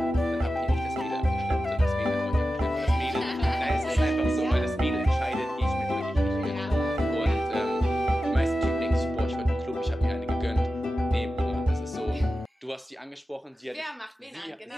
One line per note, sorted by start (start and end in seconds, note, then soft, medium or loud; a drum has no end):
0.00 0.66 E2 medium
0.00 0.13 B2 medium
0.00 0.38 E4 medium
0.00 0.13 E4 soft
0.00 0.14 B4 soft
0.00 0.10 E5 medium
0.00 0.14 G5 medium
0.14 0.41 B3 medium
0.14 0.40 E4 medium
0.14 0.41 B4 medium
0.14 0.41 D5 medium
0.14 0.40 E5 medium
0.14 0.41 G5 medium
0.14 bombo low medium
0.40 0.68 B2 soft
0.40 0.55 E4 medium
0.40 0.55 B4 medium
0.40 0.55 E5 medium
0.40 0.48 F#5 medium
0.40 0.54 G5 medium
0.40 bombo rim medium
0.40 bombo low medium
0.47 0.72 E5 medium
0.55 0.67 E4 soft
0.55 0.68 B4 soft
0.55 0.68 G5 medium
0.68 1.22 C3 medium
0.68 0.96 E4 medium
0.68 0.96 G4 medium
0.68 0.96 C5 medium
0.68 0.95 E5 medium
0.68 0.96 G5 medium
0.68 0.75 A5 loud
0.68 bombo low medium
0.74 0.97 G5 loud
0.96 1.40 C4 soft
0.96 1.40 E4 soft
0.96 1.10 E4 medium
0.96 1.40 G4 medium
0.96 1.11 C5 medium
0.96 1.10 E5 medium
0.96 1.10 G5 medium
0.96 1.02 B5 medium
0.96 bombo rim soft
1.01 1.22 A5 loud
1.11 1.23 E4 medium
1.11 1.24 C5 medium
1.11 1.24 G5 medium
1.23 1.77 G2 medium
1.23 1.51 E4 medium
1.23 1.51 C5 medium
1.23 1.50 E5 medium
1.23 1.66 G5 loud
1.23 1.52 G5 medium
1.23 bombo low medium
1.50 1.73 C4 soft
1.50 1.73 E4 soft
1.50 1.65 E4 medium
1.50 1.73 G4 medium
1.50 1.65 C5 medium
1.50 1.65 E5 medium
1.50 1.64 G5 medium
1.50 bombo rim medium
1.50 bombo low medium
1.65 1.79 E4 soft
1.65 1.79 C5 soft
1.65 1.79 E5 loud
1.65 1.78 G5 medium
1.78 2.32 G2 medium
1.78 2.06 G4 medium
1.78 2.05 B4 medium
1.78 2.05 D5 medium
1.78 1.86 D#5 loud
1.78 2.04 G5 medium
1.78 2.05 B5 medium
1.78 bombo low medium
1.85 2.30 D5 loud
2.04 2.49 B3 medium
2.04 2.49 D4 soft
2.04 2.50 G4 medium
2.04 2.19 B4 medium
2.04 2.19 D5 medium
2.04 2.19 G5 medium
2.04 2.18 B5 medium
2.04 bombo rim medium
2.19 2.33 B4 soft
2.19 2.33 D5 medium
2.19 2.33 B5 medium
2.33 2.86 D3 medium
2.33 2.60 B4 medium
2.33 2.60 D5 medium
2.33 2.38 D#5 medium
2.33 2.59 G5 medium
2.33 2.60 B5 medium
2.33 bombo low medium
2.37 2.59 D5 medium
2.59 2.82 B3 medium
2.59 2.83 D4 soft
2.59 2.83 G4 medium
2.59 2.74 B4 medium
2.59 2.73 D5 medium
2.59 2.90 E5 medium
2.59 2.74 G5 medium
2.59 2.73 B5 medium
2.59 bombo rim medium
2.59 bombo low medium
2.74 2.88 B4 soft
2.74 2.88 D5 soft
2.74 2.87 B5 soft
2.88 3.41 E2 medium
2.88 3.14 E4 medium
2.88 3.15 G4 medium
2.88 3.15 E5 medium
2.88 3.13 G5 medium
2.88 3.14 G5 loud
2.88 3.15 B5 medium
2.88 bombo low medium
3.14 3.59 B3 medium
3.14 3.29 E4 medium
3.14 3.59 E4 medium
3.14 3.60 G4 medium
3.14 3.29 E5 medium
3.14 3.29 G5 medium
3.14 3.21 A5 medium
3.14 3.29 B5 medium
3.14 bombo rim medium
3.30 3.43 E4 soft
3.30 3.44 E5 soft
3.30 3.43 B5 medium
3.42 3.96 B2 medium
3.42 3.71 E4 medium
3.42 3.71 E5 medium
3.42 3.85 G5 loud
3.42 3.71 G5 medium
3.42 3.71 B5 medium
3.42 bombo low medium
3.69 3.92 B3 medium
3.69 3.92 E4 soft
3.69 3.85 E4 medium
3.69 3.92 G4 medium
3.69 3.84 E5 medium
3.69 3.85 G5 medium
3.69 3.83 B5 medium
3.69 bombo rim medium
3.69 bombo low medium
3.83 3.97 E4 soft
3.83 3.96 E5 medium
3.83 3.98 E5 soft
3.83 3.98 B5 medium
3.96 4.51 B2 medium
3.96 4.48 D#4 medium
3.96 4.23 B4 medium
3.96 4.48 D#5 medium
3.96 4.24 D#5 medium
3.96 4.25 F#5 medium
3.96 bombo low medium
4.23 4.68 B3 medium
4.23 4.69 D#4 soft
4.23 4.69 F#4 medium
4.23 4.38 B4 medium
4.23 4.38 D#5 medium
4.23 4.36 F#5 medium
4.23 bombo low medium
4.38 4.51 D#5 soft
4.38 4.52 F#5 medium
4.51 5.05 F#2 medium
4.51 4.78 F#4 medium
4.51 4.78 B4 medium
4.51 4.77 D5 medium
4.51 4.79 D#5 medium
4.51 4.79 F#5 medium
4.51 bombo low medium
4.79 5.01 B3 soft
4.79 5.02 D#4 soft
4.79 5.08 D#4 medium
4.79 5.02 F#4 medium
4.79 4.93 B4 medium
4.79 5.06 D#5 medium
4.79 4.92 D#5 medium
4.79 4.92 F#5 medium
4.79 bombo rim medium
4.79 bombo low medium
4.93 5.07 D#5 soft
4.93 5.07 F#5 medium
5.05 5.60 C3 medium
5.05 5.33 E4 medium
5.05 5.34 G4 medium
5.05 5.36 C5 medium
5.05 5.33 C5 medium
5.05 5.34 E5 medium
5.05 5.34 G5 loud
5.05 5.34 C6 medium
5.05 bombo low medium
5.33 5.78 C4 medium
5.33 5.78 E4 soft
5.33 5.48 E4 medium
5.33 5.78 G4 medium
5.33 5.61 B4 medium
5.33 5.48 C5 medium
5.33 5.48 E5 medium
5.33 5.60 A5 medium
5.33 5.47 C6 medium
5.33 bombo rim medium
5.48 5.61 E4 soft
5.48 5.61 E5 soft
5.48 5.61 C6 soft
5.61 6.15 G2 medium
5.61 5.88 E4 medium
5.61 5.87 C5 medium
5.61 6.03 C5 medium
5.61 5.89 E5 medium
5.61 6.03 G5 medium
5.61 5.89 C6 medium
5.61 bombo low medium
5.89 6.11 C4 soft
5.89 6.03 E4 medium
5.89 6.12 E4 soft
5.89 6.12 G4 medium
5.89 6.03 C5 medium
5.89 6.02 E5 medium
5.89 6.01 C6 medium
6.01 6.17 E4 soft
6.01 6.15 G4 medium
6.01 6.14 E5 medium
6.01 6.17 E5 soft
6.01 6.16 C6 medium
6.15 6.70 G2 medium
6.15 6.42 D4 medium
6.15 6.44 G4 medium
6.15 6.42 B4 medium
6.15 6.41 D5 medium
6.15 6.43 D5 medium
6.15 6.42 G5 medium
6.15 6.43 B5 medium
6.15 bombo low medium
6.43 6.88 B3 medium
6.43 6.88 D4 soft
6.43 6.88 G4 medium
6.43 6.57 B4 medium
6.43 6.56 D5 medium
6.43 6.57 G5 medium
6.43 6.55 B5 medium
6.43 bombo rim medium
6.57 6.70 B4 soft
6.57 6.71 D5 soft
6.57 6.71 B5 medium
6.70 7.25 D3 medium
6.70 6.98 D4 medium
6.70 6.97 B4 medium
6.70 6.98 D5 medium
6.70 6.96 D5 medium
6.70 6.75 D#5 medium
6.70 6.97 G5 medium
6.70 6.99 B5 medium
6.70 bombo low medium
6.98 7.21 B3 soft
6.98 7.21 D4 soft
6.98 7.28 E4 medium
6.98 7.21 G4 medium
6.98 7.12 B4 medium
6.98 7.12 D5 medium
6.98 7.28 E5 medium
6.98 7.12 G5 medium
6.98 7.11 B5 medium
6.98 bombo rim medium
6.98 bombo low medium
7.12 7.25 B4 soft
7.12 7.26 D5 soft
7.12 7.26 B5 medium
7.26 7.79 E2 medium
7.26 7.52 E4 medium
7.26 7.53 G4 medium
7.26 7.53 B4 medium
7.26 7.52 E5 medium
7.26 7.53 G5 loud
7.26 7.53 G5 medium
7.26 bombo low medium
7.53 7.97 B3 medium
7.53 7.67 E4 medium
7.53 7.98 E4 soft
7.53 7.98 G4 medium
7.53 7.83 A4 medium
7.53 7.66 B4 medium
7.53 7.67 E5 medium
7.53 7.66 G5 medium
7.53 7.81 A5 medium
7.53 bombo rim medium
7.67 7.80 E4 soft
7.67 7.81 B4 medium
7.67 7.81 G5 medium
7.81 8.34 B2 medium
7.81 8.08 E4 medium
7.81 8.25 G4 medium
7.81 8.09 B4 medium
7.81 8.08 E5 medium
7.81 8.09 G5 medium
7.81 7.86 A5 medium
7.81 bombo low medium
7.85 8.25 G5 loud
8.08 8.30 B3 soft
8.08 8.31 E4 soft
8.08 8.23 E4 medium
8.08 8.31 G4 medium
8.08 8.23 B4 medium
8.08 8.23 E5 medium
8.08 8.22 G5 medium
8.08 bombo rim medium
8.08 bombo low medium
8.23 8.36 D4 medium
8.23 8.36 E4 soft
8.23 8.36 B4 soft
8.23 8.36 D5 medium
8.23 8.36 G5 medium
8.35 8.89 E2 medium
8.35 9.15 E4 medium
8.35 8.64 E4 medium
8.35 8.63 G4 medium
8.35 8.64 B4 medium
8.35 9.15 E5 loud
8.35 8.64 E5 medium
8.35 8.64 G5 medium
8.35 bombo low medium
8.63 9.07 B3 medium
8.63 9.07 E4 soft
8.63 8.78 E4 medium
8.63 9.07 G4 medium
8.63 8.78 B4 medium
8.63 8.78 E5 medium
8.63 8.77 G5 medium
8.63 bombo rim medium
8.63 bombo low medium
8.78 8.90 E4 soft
8.78 8.91 B4 soft
8.78 8.91 G5 medium
8.90 9.45 B2 medium
8.90 9.19 E4 medium
8.90 9.19 B4 medium
8.90 9.18 E5 medium
8.90 9.19 G5 medium
8.90 bombo low medium
9.19 9.41 B3 soft
9.19 9.33 E4 medium
9.19 9.41 E4 soft
9.19 9.41 G4 medium
9.19 9.33 B4 medium
9.19 9.32 E5 medium
9.19 9.32 G5 medium
9.19 bombo rim medium
9.19 bombo low medium
9.33 9.47 E4 soft
9.33 9.47 B4 medium
9.33 9.46 G5 medium
9.45 9.99 E2 medium
9.45 9.74 E4 medium
9.45 9.74 G4 medium
9.45 9.75 B4 medium
9.45 9.73 E5 medium
9.45 9.75 G5 medium
9.45 bombo low medium
9.73 10.17 B3 soft
9.73 10.17 E4 soft
9.73 9.88 E4 medium
9.73 10.17 G4 medium
9.73 9.88 B4 medium
9.73 9.88 E5 medium
9.73 9.88 G5 medium
9.86 10.02 G5 medium
9.86 bombo low medium
9.91 10.02 E4 soft
9.91 10.02 B4 medium
10.01 10.54 B2 medium
10.01 10.29 E4 medium
10.01 10.30 B4 medium
10.01 10.29 E5 medium
10.01 10.30 G5 medium
10.01 bombo low medium
10.28 10.72 B3 soft
10.28 10.72 E4 soft
10.28 10.43 E4 medium
10.28 10.73 G4 soft
10.28 10.43 B4 medium
10.28 10.43 E5 medium
10.28 10.42 G5 medium
10.28 bombo rim medium
10.28 bombo low medium
10.42 10.56 E4 soft
10.42 10.56 B4 medium
10.42 10.57 G5 medium
10.42 bombo low medium
10.56 11.09 B2 medium
10.56 10.84 E4 medium
10.56 10.84 G4 medium
10.56 10.84 B4 medium
10.56 10.83 E5 medium
10.56 10.84 G5 medium
10.56 bombo low medium
10.83 11.27 B3 medium
10.83 11.27 E4 soft
10.83 10.98 E4 medium
10.83 11.28 G4 medium
10.83 10.98 B4 medium
10.83 10.97 E5 medium
10.83 10.97 G5 medium
10.97 11.12 E4 medium
10.97 11.12 B4 medium
10.97 11.11 G5 medium
10.97 bombo low medium
11.11 11.64 B2 medium
11.11 11.39 E4 medium
11.11 11.39 B4 medium
11.11 11.38 E5 medium
11.11 11.39 G5 medium
11.11 bombo low medium
11.38 11.60 B3 soft
11.38 11.61 E4 soft
11.38 11.53 E4 medium
11.38 11.61 G4 medium
11.38 11.53 B4 medium
11.38 11.52 E5 medium
11.38 11.52 G5 medium
11.38 bombo rim medium
11.38 bombo low medium
11.52 11.67 E4 soft
11.52 11.67 B4 medium
11.52 11.66 G5 medium
11.52 bombo low soft
11.66 12.19 D3 medium
11.66 11.93 A4 medium
11.66 11.94 D5 medium
11.66 11.95 F#5 medium
11.66 bombo low medium
11.93 12.37 A3 medium
11.93 12.37 D4 soft
11.93 12.37 F#4 medium
11.93 12.07 A4 medium
11.93 12.08 D5 medium
11.93 12.07 F#5 medium
12.07 12.21 D5 medium
12.07 12.21 F#5 medium
12.07 bombo low medium
12.20 12.46 A2 medium
12.20 12.46 A4 medium
12.20 12.46 D5 medium
12.20 12.46 F#5 medium
12.20 bombo low medium